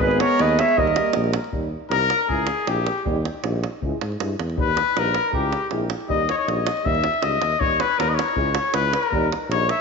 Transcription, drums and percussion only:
0.11 davul high
0.20 davul high
0.39 davul high
0.49 davul high
0.59 davul high
0.69 davul high
0.78 davul low
0.87 davul high
0.96 davul high
1.06 davul high
1.13 davul high
1.24 davul high
1.34 davul high
1.44 davul high
1.53 davul low
1.92 davul high
2.10 davul high
2.21 davul high
2.29 davul low
2.47 davul high
2.67 davul high
2.87 davul high
2.98 davul high
3.06 davul low
3.25 davul high
3.44 davul high
3.64 davul high
3.82 davul low
4.01 davul high
4.12 davul high
4.20 davul high
4.39 davul high
4.50 davul high
4.58 davul low
4.77 davul high
4.97 davul high
5.14 davul high
5.24 davul high
5.33 davul low
5.53 davul high
5.71 davul high
5.90 davul high
6.01 davul high
6.10 davul low
6.29 davul high
6.48 davul high
6.67 davul high
6.77 davul high
6.86 davul low
6.95 davul high
7.04 davul high
7.14 davul high
7.23 davul high
7.32 davul high
7.42 davul high
7.52 davul high
7.61 davul low
7.80 davul high
8.00 davul high
8.19 davul high
8.28 davul high
8.36 davul low
8.55 davul high
8.74 davul high
8.93 davul high
9.03 davul high
9.13 davul low
9.32 davul high
9.52 davul high
9.69 davul high

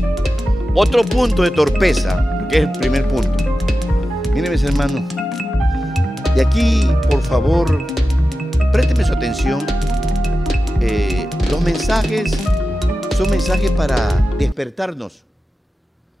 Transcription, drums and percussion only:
0.17 closed hi-hat
0.26 kick, snare, claves
0.39 closed hi-hat
0.47 kick
0.68 kick
0.82 claves
0.86 closed hi-hat
1.03 closed hi-hat
1.07 closed hi-hat
1.11 kick, snare, closed hi-hat
1.18 closed hi-hat
1.25 closed hi-hat
1.30 closed hi-hat
1.46 closed hi-hat
1.54 claves
1.67 closed hi-hat
1.75 claves
1.89 closed hi-hat
1.97 snare, claves
2.10 closed hi-hat
2.18 kick
2.53 closed hi-hat, claves
2.74 closed hi-hat
2.83 snare
2.96 closed hi-hat
3.17 closed hi-hat
3.23 closed hi-hat
3.39 closed hi-hat, claves
3.44 claves
3.60 closed hi-hat
3.68 kick, snare, claves
3.82 closed hi-hat
3.90 kick
4.25 kick, closed hi-hat
4.46 closed hi-hat
4.54 kick
4.67 closed hi-hat
4.71 closed hi-hat
4.75 closed hi-hat
4.82 closed hi-hat
4.89 closed hi-hat
4.97 claves
5.10 closed hi-hat
5.18 claves
5.32 closed hi-hat
5.34 closed hi-hat
5.36 closed hi-hat
5.38 closed hi-hat, claves
5.61 kick
5.96 closed hi-hat, claves
6.17 closed hi-hat
6.25 snare
6.39 closed hi-hat
6.60 closed hi-hat
6.82 closed hi-hat, claves
7.03 closed hi-hat
7.11 kick, snare, claves
7.25 closed hi-hat
7.33 kick
7.37 kick
7.40 kick
7.46 kick
7.51 kick
7.54 kick
7.67 closed hi-hat, claves
7.73 claves
7.80 claves
7.89 closed hi-hat
7.97 kick, snare
8.10 closed hi-hat
8.32 closed hi-hat
8.40 claves
8.53 closed hi-hat
8.61 claves
8.74 closed hi-hat
8.83 snare, claves
8.96 closed hi-hat
9.04 kick
9.39 closed hi-hat, claves
9.60 closed hi-hat
9.68 snare
9.82 closed hi-hat
9.87 closed hi-hat
9.90 closed hi-hat
9.94 closed hi-hat
9.97 closed hi-hat
10.03 closed hi-hat
10.08 closed hi-hat
10.16 closed hi-hat
10.24 closed hi-hat, claves
10.46 closed hi-hat
10.50 snare
10.54 kick, claves
10.67 closed hi-hat
10.76 kick
10.89 closed hi-hat
10.97 kick
11.10 closed hi-hat, claves
11.32 closed hi-hat
11.40 kick, snare
11.43 snare
11.46 snare
11.50 snare, closed hi-hat
11.61 snare
11.66 snare
11.68 snare
11.75 snare
11.80 snare, claves
11.90 snare
11.96 closed hi-hat
12.01 snare, closed hi-hat, claves
12.09 closed hi-hat
12.17 closed hi-hat
12.26 claves
12.33 snare
12.39 closed hi-hat
12.41 closed hi-hat
12.43 closed hi-hat
12.45 kick, closed hi-hat
12.54 closed hi-hat
12.57 closed hi-hat
12.82 closed hi-hat, claves
13.03 closed hi-hat
13.11 kick, snare, shaker
13.25 closed hi-hat, claves
13.29 closed hi-hat
13.33 closed hi-hat
13.39 closed hi-hat
13.46 closed hi-hat, claves
13.48 closed hi-hat
13.50 closed hi-hat
13.52 closed hi-hat
13.54 closed hi-hat, claves
13.57 closed hi-hat
13.61 closed hi-hat
13.64 closed hi-hat
13.67 closed hi-hat
13.89 closed hi-hat
13.97 kick, snare
14.04 kick
14.10 kick, closed hi-hat
14.14 kick
14.18 kick
14.40 kick

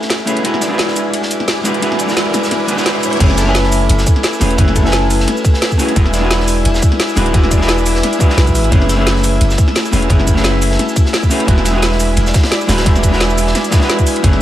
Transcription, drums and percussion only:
0.02 snare
0.10 snare, closed hi-hat, ride
0.27 closed hi-hat, ride, shaker
0.36 closed hi-hat, ride
0.45 closed hi-hat, ride
0.54 snare
0.61 snare, closed hi-hat, ride, shaker
0.78 snare, closed hi-hat, ride
0.88 snare
0.96 closed hi-hat, ride, shaker
1.14 closed hi-hat, ride
1.23 snare
1.31 closed hi-hat, ride, shaker
1.40 snare
1.48 snare, closed hi-hat, ride
1.65 snare, closed hi-hat, ride, shaker
1.74 closed hi-hat
1.82 closed hi-hat, ride
1.92 snare
1.99 closed hi-hat, ride, shaker
2.09 snare, shaker
2.17 snare, closed hi-hat, ride
2.34 snare, closed hi-hat, ride, shaker
2.43 snare, shaker
2.51 snare, closed hi-hat, ride
2.68 closed hi-hat, ride, shaker
2.78 snare, shaker
2.86 snare, closed hi-hat, ride
3.03 closed hi-hat, ride, shaker
3.12 closed hi-hat, ride
3.20 kick, closed hi-hat, crash, ride
3.30 snare
3.38 snare, closed hi-hat, ride, shaker
3.55 snare, closed hi-hat, ride
3.64 snare
3.72 open hi-hat, ride, shaker
3.89 closed hi-hat, ride
3.99 snare, shaker
4.07 kick, closed hi-hat, ride, shaker
4.16 snare
4.23 snare, closed hi-hat, ride
4.33 shaker
4.41 snare, open hi-hat, ride, shaker
4.51 closed hi-hat
4.58 kick, closed hi-hat, ride
4.68 snare
4.76 kick, closed hi-hat, ride, shaker
4.85 snare
4.92 snare, closed hi-hat, ride
5.10 open hi-hat, ride, shaker
5.20 snare
5.28 snare, closed hi-hat, ride
5.37 shaker
5.45 kick, closed hi-hat, ride, shaker
5.54 snare
5.62 snare, closed hi-hat, ride
5.71 kick, shaker
5.79 open hi-hat, ride, shaker
5.88 closed hi-hat, ride
5.96 kick, closed hi-hat, ride
6.06 snare
6.13 snare, closed hi-hat, ride, shaker
6.30 snare, closed hi-hat, ride
6.40 snare
6.48 open hi-hat, ride, shaker
6.65 closed hi-hat, ride
6.75 snare, shaker
6.82 kick, closed hi-hat, ride, shaker
6.92 snare
7.00 snare, closed hi-hat, ride
7.09 shaker
7.17 snare, open hi-hat, ride, shaker
7.26 closed hi-hat
7.34 kick, closed hi-hat, ride
7.44 snare
7.51 kick, closed hi-hat, ride, shaker
7.61 snare
7.68 snare, closed hi-hat, ride
7.78 shaker
7.86 open hi-hat, ride, shaker
7.96 snare
8.03 snare, closed hi-hat, ride
8.13 closed hi-hat, shaker
8.20 kick, closed hi-hat, ride, shaker
8.30 snare
8.38 snare, closed hi-hat, ride
8.47 kick, closed hi-hat, shaker
8.55 open hi-hat, ride, shaker
8.64 closed hi-hat, ride
8.72 kick, closed hi-hat, ride
8.82 snare
8.89 snare, closed hi-hat, ride, shaker
9.07 snare, closed hi-hat, ride
9.16 snare
9.24 open hi-hat, ride, shaker
9.41 closed hi-hat, ride
9.50 snare, shaker
9.58 kick, closed hi-hat, ride, shaker
9.68 snare
9.75 snare, closed hi-hat, ride
9.85 shaker
9.93 snare, open hi-hat, ride, shaker
10.02 closed hi-hat
10.10 kick, closed hi-hat, ride
10.20 snare
10.27 kick, closed hi-hat, ride, shaker
10.37 snare
10.44 snare, closed hi-hat, ride
10.62 open hi-hat, ride, shaker
10.72 snare
10.79 snare, closed hi-hat, ride
10.89 shaker
10.96 kick, closed hi-hat, ride, shaker
11.06 snare
11.13 snare, closed hi-hat, ride
11.23 kick, shaker
11.31 open hi-hat, ride, shaker
11.40 closed hi-hat, ride
11.48 kick, closed hi-hat, ride
11.58 snare
11.65 snare, closed hi-hat, ride, shaker
11.82 snare, closed hi-hat, ride
11.92 snare
12.00 open hi-hat, ride, shaker
12.17 closed hi-hat, ride
12.27 snare, shaker
12.34 kick, snare, closed hi-hat, ride, shaker
12.43 snare, ride
12.51 snare, closed hi-hat, ride
12.61 shaker
12.68 snare, open hi-hat, ride, shaker
12.78 snare, closed hi-hat, ride
12.86 kick, closed hi-hat, ride
12.96 snare, shaker
13.03 kick, closed hi-hat, ride, shaker
13.13 snare
13.20 snare, closed hi-hat, ride
13.30 shaker
13.38 open hi-hat, ride, shaker
13.47 snare
13.55 snare, closed hi-hat, ride
13.64 closed hi-hat, shaker
13.72 kick, snare, closed hi-hat, ride, shaker
13.81 snare
13.90 snare, closed hi-hat, ride
13.99 kick, closed hi-hat, shaker
14.06 open hi-hat, ride, shaker
14.16 closed hi-hat, ride
14.24 kick, closed hi-hat, ride
14.33 snare

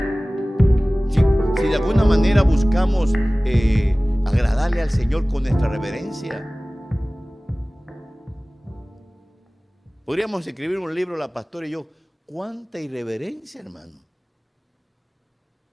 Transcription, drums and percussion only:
0.38 closed hi-hat
0.60 kick
0.78 closed hi-hat
1.17 kick, closed hi-hat
1.56 finger snap, closed hi-hat
1.96 kick, closed hi-hat
2.35 kick, closed hi-hat
2.75 closed hi-hat
3.15 finger snap, closed hi-hat
3.54 kick, closed hi-hat
3.75 kick
3.94 closed hi-hat
4.32 kick, closed hi-hat
4.72 finger snap, closed hi-hat
4.94 kick
5.11 closed hi-hat
5.51 kick
6.31 finger snap
6.91 kick
7.49 kick
7.88 finger snap
8.27 kick
8.67 kick
9.46 finger snap
9.86 kick
10.07 kick
10.65 kick
11.04 finger snap
11.25 kick

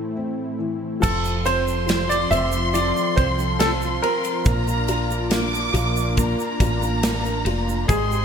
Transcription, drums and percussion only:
1.03 kick, crash, shaker
1.25 shaker
1.46 ride, shaker
1.68 shaker
1.89 snare, ride, shaker
2.10 ride, shaker
2.31 ride, shaker
2.52 shaker
2.74 ride, shaker
2.97 shaker
3.17 kick, ride, shaker
3.39 shaker
3.60 snare, ride, shaker
3.82 shaker
4.03 ride
4.24 ride, shaker
4.45 kick, ride, shaker
4.68 shaker
4.88 ride, shaker
5.11 shaker
5.31 snare, ride, shaker
5.54 shaker
5.74 ride, shaker
5.97 shaker
6.17 kick, ride, shaker
6.40 shaker
6.60 kick, ride, shaker
6.82 shaker
7.03 snare, ride, shaker
7.25 shaker
7.46 ride
7.69 shaker
7.89 kick, ride, shaker
8.12 shaker

